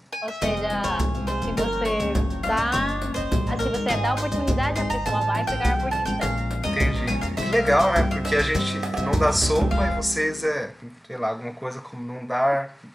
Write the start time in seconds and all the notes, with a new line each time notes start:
0.12 G#5
0.28 E5
0.41 F1 F2 F3 G#3 C4 F4 G#4 C5 D#5 F5, pandeiro, maracas, surdo
0.56 G#4 C5 F5, pandeiro, maracas
0.70 F3 G#3 C4, muted cavaquinho stroke, pandeiro
0.84 F1 G#4 C5 C#5 F5, pandeiro, maracas, surdo
0.99 C2 C3, pandeiro, maracas, surdo
1.15 F3 G#3 C4 G#4 C5 F5, pandeiro, maracas, surdo
1.27 F4 G#4 C5 F5, pandeiro
1.42 F1 F3 A#3 C#4, pandeiro, maracas, surdo
1.57 G1 G2 F4 A#4 C#5 G5, pandeiro, maracas, surdo
1.72 A#4 C#5 G5, pandeiro, maracas
1.85 C#5, muted cavaquinho stroke, pandeiro
1.99 C#2 F3 A#3 C#4 A#4 C#5 G5, pandeiro, maracas, surdo
2.15 G1 G2, pandeiro, maracas, surdo
2.30 A#4 C#5 G5, pandeiro, maracas
2.43 F3 A#3 C#4 F4 A#4 C#5 F5 G5, pandeiro
2.57 C#2 A#4 C#5 D#5 G5, pandeiro, maracas
2.72 G1 G2 D#3 A#3 C#4 D#4 G4 C#5 D#5, pandeiro, maracas, surdo
2.89 G4 C#5 D#5, pandeiro, maracas
3.02 D#3 A#3 C#4, muted cavaquinho stroke, pandeiro
3.14 G1 C5 C#5 D#5, pandeiro, maracas, surdo
3.19 G4
3.32 A#1 G2, pandeiro, maracas, surdo
3.47 D#3 A#3 C#4 G4 C#5 D#5, pandeiro, maracas, surdo
3.59 D#4 G4 A#4 C#5 D#5, pandeiro, maracas
3.74 D#2 G#3 C4 D#4, pandeiro, maracas, surdo
3.88 G#1 G#2 D#4 G#4 C5 D#5, pandeiro, maracas, surdo
4.05 G#4 C5 D#5, pandeiro, maracas
4.17 C5, muted cavaquinho stroke, pandeiro, maracas
4.32 D#2 G#3 C4 D#4 G#4 C5 D#5, pandeiro, maracas, surdo
4.48 G#1 D#3, pandeiro, maracas, surdo
4.63 G#4 C5 D#5, pandeiro, maracas
4.75 G#3 C4 D#4 G#4 C5 D#5 C6, pandeiro, maracas
4.89 G1 G#4 C5 D#5 A#5, pandeiro, maracas
5.05 A1 A2 F3 C4 F4 A4 C5 F5 A5, pandeiro, maracas, surdo
5.20 A4 C5 F5, pandeiro, maracas
5.34 F3 C4 F4, muted cavaquinho stroke, pandeiro
5.47 A1 A4 C5 F5 G5, pandeiro, maracas, surdo
5.64 C2 A2, pandeiro, maracas, surdo
5.79 F3 C4 F4 A4 C5 F5, pandeiro, maracas, surdo
5.91 F4 A4 C5 F5 A5, pandeiro
6.05 A1 G#3 C#4 F4 G5, pandeiro, maracas, surdo
6.21 A#1 A#2 G#4 C#5 F5 A#5, pandeiro, maracas, surdo
6.38 C#5 F5 A#5, pandeiro, maracas
6.51 muted cavaquinho stroke, pandeiro
6.63 F2 G#3 C#4 F4 C#5 D#5 F5 A#5, pandeiro, maracas, surdo
6.80 A#1 F3, pandeiro, maracas, surdo
6.95 C#5 F5 A#5, pandeiro, maracas
7.07 G#3 C#4 F4 G#4 C#5 F5 G#5 A#5, pandeiro, maracas, surdo
7.21 F2 C#5 F5 A#5, pandeiro, maracas
7.37 C2 C3 G3 C4 E4 G4 C5 E5, pandeiro, maracas, surdo
7.53 G4 C5 E5 F5, pandeiro, maracas
7.66 G3 C4 E4, muted cavaquinho stroke, pandeiro
7.79 C2 G4 C5 E5 G5, pandeiro, maracas, surdo
7.96 G2 G3 C4 E4, pandeiro, maracas, surdo
8.11 G3 C4 E4 G4 C5 E5 F5, pandeiro, maracas, surdo
8.24 E4 G4 C5 E5, pandeiro
8.39 C2, pandeiro, maracas, surdo
8.54 G2 C3 G3 C4 E4 G4 C5 E5, pandeiro, maracas, surdo
8.70 G4 C5 E5, pandeiro, maracas
8.83 muted cavaquinho stroke, pandeiro, tamborim
8.94 G2 G3 C4 E5, pandeiro, tamborim, maracas, surdo
8.98 E4 G4 C5
9.03 tamborim
9.13 C2 G3, surdo, pandeiro, maracas
9.28 G4 C5 E5, pandeiro, maracas
9.32 surdo
9.41 E4 G4 C5 E5, pandeiro, surdo
9.55 E2 G#3 C4 F4 G4 C5 E5, pandeiro, maracas
9.61 surdo
9.70 F1 F3 G#3 C4 F4 G#4 C5 F5, surdo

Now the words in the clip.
ou seja, se você dá, se você dá a oportunidade, a pessoa vai pegar a oportunidade. Entendi, entendi. Que legal, né? Porque a gente não dá sopa e vocês é, sei lá, alguma coisa como não dar